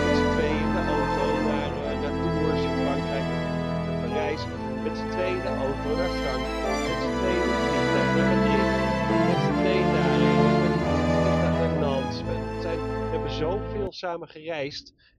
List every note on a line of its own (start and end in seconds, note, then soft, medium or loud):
0.00 1.82 F1 loud
0.00 0.32 F2 medium
0.00 0.36 A3 medium
0.00 0.52 A3 medium
0.00 0.52 B3 loud
0.00 0.49 D4 medium
0.00 0.50 D4 medium
0.00 0.54 D4 loud
0.00 0.45 A4 medium
0.00 0.49 B4 loud
0.00 0.50 D5 loud
0.00 0.52 D5 loud
0.00 0.49 B5 loud
0.09 0.30 D3 medium
0.09 0.25 A3 medium
0.09 0.24 D4 medium
0.31 1.77 F2 medium
0.31 0.52 F3 medium
0.37 3.14 A3 medium
0.42 1.82 D#4 medium
0.46 1.77 A4 medium
0.51 0.72 D#3 medium
0.51 1.83 A3 medium
0.51 1.18 C4 medium
0.51 1.80 D#4 medium
0.51 1.66 D#4 loud
0.51 1.65 A4 loud
0.51 1.83 C5 loud
0.51 1.54 C5 loud
0.51 1.83 A5 loud
0.75 0.96 F3 medium
0.97 1.18 A3 medium
1.17 1.85 B3 medium
1.17 1.40 C4 medium
1.40 1.55 A3 medium
1.40 1.62 A3 medium
1.40 1.55 D#4 medium
1.63 2.98 E2 medium
1.63 1.84 F3 medium
1.69 3.15 C4 medium
1.73 3.08 E4 medium
1.78 4.30 E1 medium
1.78 4.05 E4 loud
1.78 3.19 A4 medium
1.82 2.04 C3 medium
1.82 4.05 E3 medium
1.82 3.20 A3 medium
1.82 3.15 C4 medium
1.82 3.16 C4 medium
1.82 4.10 A4 loud
1.82 4.06 E5 loud
1.82 3.83 E5 loud
2.07 2.29 E3 medium
2.31 2.52 A3 medium
2.53 2.74 E3 medium
2.74 2.97 C3 medium
2.74 2.90 A3 medium
2.74 2.90 C4 medium
2.97 4.50 E2 medium
2.97 3.18 E3 medium
3.04 4.53 B3 medium
3.09 4.45 E4 medium
3.13 4.57 G#4 medium
3.17 3.40 E3 medium
3.17 4.22 G#3 medium
3.17 4.19 B3 medium
3.17 4.35 B3 medium
3.43 3.64 G#3 medium
3.64 3.87 E3 medium
3.87 4.10 G#3 medium
4.09 4.33 E3 medium
4.09 4.33 G#3 medium
4.09 4.27 G#3 medium
4.09 4.27 B3 medium
4.09 4.33 G#4 medium
4.09 4.34 B4 medium
4.09 4.33 G#5 loud
4.32 4.56 G#3 medium
4.32 4.55 B3 medium
4.32 4.56 B4 medium
4.32 4.56 D5 medium
4.32 4.56 B5 medium
4.37 6.99 A2 medium
4.42 8.32 C4 medium
4.46 6.95 E4 medium
4.51 7.06 C4 medium
4.51 6.99 A4 medium
4.55 7.02 A1 medium
4.55 4.77 C3 medium
4.55 5.85 A3 medium
4.55 9.48 A3 medium
4.55 7.02 C4 medium
4.55 5.83 A4 loud
4.55 4.98 C5 medium
4.55 5.86 C5 medium
4.55 5.83 A5 loud
4.80 5.01 E3 medium
5.02 5.23 A3 medium
5.02 5.45 E5 medium
5.22 5.44 E3 medium
5.45 5.66 C3 medium
5.45 5.59 A3 medium
5.45 5.59 C4 medium
5.45 5.86 D5 medium
5.65 5.86 E3 medium
5.84 6.06 A3 medium
5.84 6.45 C4 medium
5.84 6.44 C5 medium
5.84 7.06 C5 medium
5.84 6.47 E5 loud
5.84 6.45 C6 loud
6.06 6.26 E3 medium
6.24 6.45 C3 medium
6.45 6.65 E3 medium
6.45 6.65 E4 medium
6.45 6.65 E5 loud
6.45 6.66 G5 loud
6.45 6.66 E6 loud
6.63 6.78 A3 medium
6.63 6.85 A3 medium
6.63 6.78 C4 medium
6.63 6.85 D4 loud
6.63 6.85 D5 loud
6.63 6.85 F5 loud
6.63 6.85 D6 loud
6.84 9.46 C3 medium
6.84 7.05 E3 medium
6.84 7.05 C4 loud
6.84 7.06 C5 loud
6.84 7.05 E5 loud
6.84 7.06 C6 loud
6.91 10.81 A3 medium
6.96 9.51 E4 medium
7.00 7.23 C3 medium
7.00 9.46 A4 medium
7.04 9.52 C2 loud
7.04 8.28 B3 loud
7.04 9.52 E4 loud
7.04 9.51 E4 loud
7.04 8.28 B4 loud
7.04 8.27 D5 loud
7.04 9.49 E5 loud
7.04 8.26 B5 loud
7.25 7.45 E3 medium
7.45 7.66 A3 medium
7.66 7.86 E3 medium
7.85 8.07 C3 medium
7.85 8.00 A3 loud
7.85 8.00 E4 loud
8.06 8.27 E3 medium
8.27 9.10 A3 loud
8.27 8.49 A3 loud
8.27 9.10 A4 loud
8.27 9.11 C5 loud
8.27 9.10 A5 loud
8.49 8.69 E3 medium
8.69 8.89 C3 loud
8.89 9.10 E3 loud
9.08 9.31 F3 loud
9.08 9.24 A3 loud
9.08 9.31 A3 loud
9.08 9.23 E4 loud
9.08 9.30 F4 loud
9.08 9.31 A4 loud
9.08 9.31 F5 loud
9.30 10.78 D3 loud
9.30 9.52 E3 medium
9.30 9.52 G3 loud
9.30 9.51 G4 loud
9.30 9.52 B4 loud
9.30 9.53 G5 loud
9.38 12.21 D4 medium
9.42 10.83 F4 medium
9.47 9.71 D3 loud
9.47 10.82 D4 loud
9.47 10.81 D4 loud
9.47 10.85 A4 medium
9.51 10.81 D2 loud
9.51 10.81 F3 loud
9.51 10.86 A3 loud
9.51 10.84 F4 loud
9.51 10.82 A4 loud
9.51 9.95 D5 loud
9.51 10.82 F5 loud
9.73 9.95 F3 medium
9.95 10.18 A3 loud
9.95 10.39 C5 loud
10.18 10.40 F3 medium
10.38 10.61 D3 medium
10.38 10.54 A3 loud
10.38 10.54 D4 loud
10.38 11.97 D5 loud
10.61 12.19 E3 medium
10.61 10.84 F3 medium
10.69 12.21 B3 medium
10.74 12.14 E4 medium
10.78 12.26 G#4 medium
10.82 12.25 E2 loud
10.82 11.05 D3 medium
10.82 11.52 D3 loud
10.82 11.93 G#3 loud
10.82 11.90 B3 medium
10.82 12.22 B3 loud
10.82 11.52 D4 loud
10.82 11.53 G#4 loud
10.82 11.53 D5 loud
11.07 11.30 E3 medium
11.30 11.53 G#3 medium
11.51 11.76 E3 medium
11.51 11.77 E3 medium
11.51 11.76 E4 medium
11.51 11.77 G#4 medium
11.51 11.77 E5 loud
11.75 12.00 D3 medium
11.75 12.23 G#3 medium
11.75 11.93 G#3 medium
11.75 11.93 B3 medium
11.75 12.10 G#4 medium
11.75 12.24 B4 medium
11.75 12.25 G#5 loud
12.00 12.24 E3 medium
12.06 13.87 A2 medium
12.11 13.87 C4 soft
12.15 13.87 E4 medium
12.20 13.87 A4 medium
12.24 13.87 A1 medium
12.24 12.48 C3 medium
12.24 13.87 A3 medium
12.24 13.70 A3 medium
12.24 13.87 C4 medium
12.24 13.66 A4 medium
12.24 13.69 C5 medium
12.24 13.87 C5 medium
12.24 13.67 A5 loud
12.49 12.73 E3 medium
12.73 12.97 A3 medium
12.97 13.21 E3 medium
13.20 13.45 C3 medium
13.20 13.38 A3 medium
13.20 13.38 C4 medium
13.45 13.69 E3 medium
13.69 13.87 A3 medium